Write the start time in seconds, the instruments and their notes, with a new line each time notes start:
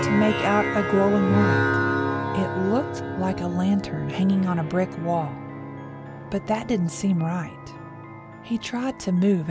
Already playing: tanpura C#2 G#2 C#3, sitar C#4
0.21 tanpura C#3
0.73 tanpura C#2
1.27 tanpura G#2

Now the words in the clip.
to make out a glowing light. It looked like a lantern hanging on a brick wall, but that didn't seem right. He tried to move